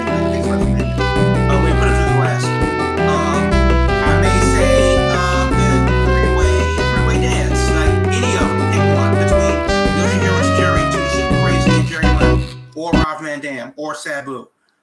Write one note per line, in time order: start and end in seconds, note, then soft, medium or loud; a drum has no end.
0.00 0.56 E2 medium
0.00 0.26 E4 medium
0.07 0.42 B2 medium
0.07 0.43 E3 medium
0.07 0.43 G3 medium
0.07 0.43 B3 medium
0.07 0.42 E4 medium
0.07 0.44 E4 medium
0.07 high bongo medium
0.07 long guiro medium
0.07 claves medium
0.25 high bongo soft
0.43 0.61 B2 medium
0.43 0.61 E3 medium
0.43 0.61 G3 medium
0.43 0.61 B3 medium
0.43 0.60 E4 medium
0.43 0.79 B4 medium
0.43 high bongo medium
0.43 short guiro medium
0.61 1.12 B1 medium
0.61 0.79 G3 soft
0.61 0.79 B3 soft
0.61 0.79 E4 soft
0.61 high bongo loud
0.61 short guiro medium
0.80 0.98 E4 medium
0.80 muted steel-string acoustic guitar stroke medium
0.80 high bongo medium
0.80 long guiro medium
0.80 claves medium
0.98 1.33 G4 medium
0.98 1.37 B4 medium
0.98 low bongo medium
1.16 2.01 B1 medium
1.16 1.33 B2 medium
1.16 1.33 E3 medium
1.16 1.34 G3 medium
1.16 1.33 B3 medium
1.16 1.32 E4 medium
1.16 low bongo loud
1.16 short guiro medium
1.33 1.52 G3 soft
1.33 1.52 B3 soft
1.33 1.51 E4 soft
1.33 1.74 A4 medium
1.33 1.52 B4 medium
1.33 low bongo medium
1.33 short guiro medium
1.52 1.69 B2 medium
1.52 1.70 F#3 medium
1.52 1.70 B3 medium
1.52 1.70 D#4 medium
1.52 1.69 F#4 medium
1.52 high bongo medium
1.52 long guiro medium
1.52 claves medium
1.70 1.88 B3 soft
1.70 1.88 D#4 soft
1.70 1.88 F#4 soft
1.70 2.27 G4 medium
1.70 2.06 D#5 medium
1.70 high bongo soft
1.88 2.23 B2 medium
1.88 2.23 B3 medium
1.88 2.24 D#4 medium
1.88 high bongo medium
1.88 short guiro medium
1.88 claves medium
2.06 2.57 B2 loud
2.06 2.42 F#4 medium
2.06 high bongo soft
2.06 short guiro medium
2.24 2.45 F#4 medium
2.24 muted steel-string acoustic guitar stroke medium
2.24 high bongo medium
2.24 long guiro medium
2.42 2.60 B3 soft
2.42 2.60 D#4 soft
2.42 2.60 F#4 soft
2.42 2.97 A4 loud
2.42 2.78 B4 medium
2.42 claves medium
2.59 3.46 E2 medium
2.59 2.78 B2 medium
2.59 2.78 F#3 medium
2.59 2.78 B3 medium
2.59 2.78 D#4 medium
2.59 2.77 F#4 medium
2.59 high bongo soft
2.59 low bongo medium
2.59 short guiro medium
2.79 2.97 B3 soft
2.79 2.97 D#4 soft
2.79 2.96 F#4 soft
2.79 2.97 G4 medium
2.79 high bongo soft
2.79 short guiro medium
2.97 3.14 B2 medium
2.97 3.15 E3 medium
2.97 3.15 G3 medium
2.97 3.15 B3 medium
2.97 3.15 E4 medium
2.97 3.14 F#4 medium
2.97 3.17 G4 medium
2.97 high bongo medium
2.97 long guiro medium
2.97 claves medium
3.15 3.33 G3 soft
3.15 3.33 B3 soft
3.15 3.35 E4 medium
3.15 3.33 F#4 soft
3.15 high bongo soft
3.33 3.69 B2 medium
3.33 3.69 E3 medium
3.33 3.69 G3 medium
3.33 3.70 B3 medium
3.33 3.51 F#4 medium
3.33 3.70 F#4 medium
3.33 high bongo medium
3.33 short guiro medium
3.51 3.85 B1 medium
3.51 3.85 E4 medium
3.51 3.69 E5 medium
3.51 high bongo soft
3.51 short guiro medium
3.70 3.87 B4 medium
3.70 muted steel-string acoustic guitar stroke medium
3.70 high bongo medium
3.70 long guiro medium
3.70 claves medium
3.88 4.05 G1 medium
3.88 4.06 G3 soft
3.88 4.06 B3 soft
3.88 4.23 E4 medium
3.88 4.05 F#4 soft
3.88 4.22 G4 loud
4.06 4.91 F#1 medium
4.06 4.23 B2 medium
4.06 4.23 E3 medium
4.06 4.24 G3 medium
4.06 4.24 B3 medium
4.06 4.22 F#4 medium
4.06 high bongo soft
4.06 low bongo medium
4.06 short guiro medium
4.24 4.42 G3 soft
4.24 4.42 B3 soft
4.24 4.41 F#4 soft
4.24 4.60 F#4 medium
4.24 4.62 A4 loud
4.24 high bongo soft
4.24 short guiro medium
4.42 4.59 F#3 medium
4.42 4.60 A3 medium
4.42 4.60 C4 medium
4.42 4.58 F#4 medium
4.42 high bongo medium
4.42 long guiro medium
4.42 claves medium
4.60 4.78 A3 soft
4.60 4.78 C4 soft
4.60 4.77 F#4 medium
4.60 4.96 C5 medium
4.60 5.17 D5 loud
4.60 high bongo soft
4.78 5.13 F#3 medium
4.78 5.14 A3 medium
4.78 5.14 C4 medium
4.78 5.14 F#4 medium
4.78 high bongo medium
4.78 short guiro medium
4.78 claves medium
4.96 5.47 C2 loud
4.96 5.32 F#4 medium
4.96 high bongo soft
4.96 short guiro medium
5.14 5.51 C5 loud
5.14 muted steel-string acoustic guitar stroke medium
5.14 high bongo medium
5.14 long guiro medium
5.32 5.50 A3 soft
5.32 5.51 C4 soft
5.32 5.50 F#4 soft
5.32 5.68 A4 medium
5.32 claves medium
5.51 6.36 B1 medium
5.51 5.68 F#3 medium
5.51 5.69 A3 medium
5.51 5.69 C4 medium
5.51 5.68 F#4 medium
5.51 5.89 A4 loud
5.51 high bongo soft
5.51 low bongo medium
5.51 short guiro medium
5.69 5.87 A3 soft
5.69 5.87 C4 soft
5.69 5.87 F#4 medium
5.69 high bongo soft
5.69 short guiro medium
5.87 6.04 B2 medium
5.87 6.05 F#3 medium
5.87 6.05 B3 medium
5.87 6.05 D#4 medium
5.87 6.04 F#4 medium
5.87 6.06 B4 loud
5.87 high bongo medium
5.87 long guiro medium
5.87 claves medium
6.05 6.23 B3 soft
6.05 6.23 D#4 soft
6.05 6.23 F#4 medium
6.05 6.41 F#4 medium
6.05 6.44 C5 loud
6.05 high bongo soft
6.23 6.58 B2 medium
6.23 6.59 F#3 medium
6.23 6.59 B3 medium
6.23 6.59 D#4 medium
6.23 6.59 F#4 medium
6.23 high bongo medium
6.23 short guiro medium
6.41 6.75 D#2 medium
6.41 6.78 B4 medium
6.41 6.60 D#5 medium
6.41 high bongo soft
6.41 short guiro medium
6.59 6.78 B4 medium
6.59 muted steel-string acoustic guitar stroke medium
6.59 high bongo loud
6.59 long guiro medium
6.59 claves medium
6.77 6.95 C2 medium
6.77 6.95 B3 soft
6.77 6.95 D#4 soft
6.77 7.13 D#4 medium
6.77 6.95 F#4 soft
6.77 7.12 B4 medium
6.77 high bongo medium
6.95 7.81 B1 medium
6.95 7.13 B2 medium
6.95 7.13 F#3 medium
6.95 7.13 B3 medium
6.95 7.13 D#4 medium
6.95 7.12 F#4 medium
6.95 short guiro medium
7.13 7.32 B3 soft
7.13 7.32 D#4 soft
7.13 7.31 F#4 soft
7.13 7.49 F#4 medium
7.13 low bongo medium
7.13 short guiro medium
7.32 7.49 B2 medium
7.32 7.50 F#3 medium
7.32 7.50 B3 medium
7.32 7.49 D#4 medium
7.32 7.48 F#4 medium
7.32 high bongo medium
7.32 long guiro medium
7.32 claves medium
7.49 7.68 B3 soft
7.49 7.68 D#4 soft
7.49 7.67 F#4 soft
7.49 8.02 G4 medium
7.49 7.86 D#5 medium
7.49 high bongo soft
7.68 8.03 B2 medium
7.68 8.04 B3 medium
7.68 8.04 D#4 medium
7.68 high bongo medium
7.68 short guiro medium
7.68 claves medium
7.86 8.37 F#2 medium
7.86 8.22 F#4 medium
7.86 high bongo soft
7.86 short guiro medium
8.04 8.25 F#4 medium
8.04 muted steel-string acoustic guitar stroke medium
8.04 high bongo medium
8.04 long guiro medium
8.22 8.40 B3 soft
8.22 8.40 D#4 soft
8.22 8.40 F#4 soft
8.22 8.77 A4 medium
8.22 8.58 B4 medium
8.22 claves medium
8.40 9.25 G2 medium
8.40 8.58 B2 medium
8.40 8.58 F#3 medium
8.40 8.58 B3 medium
8.40 8.59 D#4 medium
8.40 8.57 F#4 medium
8.40 high bongo soft
8.40 low bongo medium
8.40 short guiro medium
8.58 8.77 B3 soft
8.58 8.77 D#4 soft
8.58 8.76 F#4 soft
8.58 8.77 G4 medium
8.58 high bongo soft
8.58 short guiro medium
8.76 8.94 B2 medium
8.76 8.94 D3 medium
8.76 8.95 G3 medium
8.76 8.95 B3 medium
8.76 8.95 D4 medium
8.76 8.94 G4 medium
8.76 high bongo medium
8.76 long guiro medium
8.76 claves medium
8.95 9.13 G3 soft
8.95 9.13 B3 soft
8.95 9.16 E4 medium
8.95 9.13 G4 soft
8.95 9.30 G4 medium
8.95 high bongo soft
9.13 9.48 B2 medium
9.13 9.48 D3 medium
9.13 9.48 G3 medium
9.13 9.48 B3 medium
9.13 9.34 F#4 medium
9.13 9.49 G4 medium
9.13 high bongo medium
9.13 short guiro medium
9.31 9.65 D2 medium
9.31 9.68 E4 medium
9.31 9.49 D5 medium
9.31 high bongo soft
9.31 short guiro medium
9.49 9.67 B4 medium
9.49 muted steel-string acoustic guitar stroke medium
9.49 high bongo medium
9.49 long guiro medium
9.49 claves medium
9.66 9.84 E2 medium
9.66 9.85 G3 soft
9.66 9.85 B3 soft
9.66 10.03 D4 medium
9.66 9.84 G4 soft
9.66 10.06 G4 loud
9.85 10.70 F#2 medium
9.85 10.03 B2 medium
9.85 10.03 D3 medium
9.85 10.03 G3 medium
9.85 10.03 B3 medium
9.85 10.02 G4 medium
9.85 high bongo soft
9.85 low bongo medium
9.85 short guiro medium
10.04 10.22 G3 soft
10.04 10.22 B3 medium
10.04 10.39 E4 medium
10.04 10.21 G4 medium
10.04 10.13 A#4 loud
10.04 high bongo soft
10.04 short guiro medium
10.11 10.20 B4 medium
10.19 10.39 C#3 medium
10.19 10.39 E3 medium
10.19 10.39 A#3 medium
10.19 10.39 C#4 medium
10.19 10.43 A#4 loud
10.19 high bongo medium
10.19 long guiro medium
10.19 claves medium
10.23 10.38 F#4 medium
10.39 10.57 A#3 soft
10.39 10.58 C#4 soft
10.39 10.57 F#4 soft
10.39 10.75 C#5 medium
10.39 10.98 D#5 loud
10.39 high bongo soft
10.57 10.93 C#3 medium
10.57 10.93 E3 medium
10.57 10.94 A#3 medium
10.57 10.94 C#4 medium
10.57 10.94 F#4 medium
10.57 high bongo medium
10.57 short guiro medium
10.57 claves medium
10.76 11.27 C#2 medium
10.76 11.12 E4 medium
10.76 high bongo soft
10.76 short guiro medium
10.94 11.32 C#5 loud
10.94 muted steel-string acoustic guitar stroke medium
10.94 high bongo medium
10.94 long guiro medium
11.11 11.30 A#3 soft
11.11 11.30 C#4 soft
11.11 11.29 F#4 soft
11.11 11.48 F#4 medium
11.11 claves medium
11.30 11.64 B1 medium
11.30 11.48 C#3 medium
11.30 11.48 E3 medium
11.30 11.48 A#3 medium
11.30 11.48 C#4 medium
11.30 11.47 F#4 medium
11.30 11.65 C#5 loud
11.30 high bongo soft
11.30 low bongo medium
11.30 short guiro medium
11.48 11.67 A#3 soft
11.48 11.66 C#4 soft
11.48 11.66 F#4 soft
11.48 11.67 F#4 medium
11.48 high bongo soft
11.48 short guiro medium
11.66 11.80 B1 medium
11.66 11.78 F#3 loud
11.66 11.78 B3 medium
11.66 11.79 D#4 medium
11.66 11.78 D#4 medium
11.66 11.79 F#4 medium
11.66 11.79 B4 medium
11.66 11.77 B4 medium
11.66 low bongo medium
11.66 long guiro loud
11.66 claves loud
12.03 12.16 B1 loud
12.03 12.15 F#3 loud
12.03 12.15 B3 medium
12.03 12.15 D#4 medium
12.03 12.15 F#4 medium
12.03 12.12 B4 loud
12.03 12.15 B4 medium
12.03 low bongo loud
12.03 long guiro medium
12.03 claves medium
12.20 12.34 B1 loud
12.20 12.33 F#3 medium
12.20 12.33 B3 medium
12.20 12.33 D#4 medium
12.20 12.33 F#4 loud
12.20 12.33 B4 medium
12.20 12.30 B4 medium
12.20 low bongo medium
12.20 long guiro loud
12.20 claves medium
12.93 13.04 B1 medium
12.93 13.04 F#3 medium
12.93 13.04 B3 medium
12.93 13.04 D#4 medium
12.93 13.04 F#4 medium
12.93 13.04 B4 loud
12.93 13.03 B4 medium
12.93 low bongo loud
12.93 long guiro loud
12.93 claves loud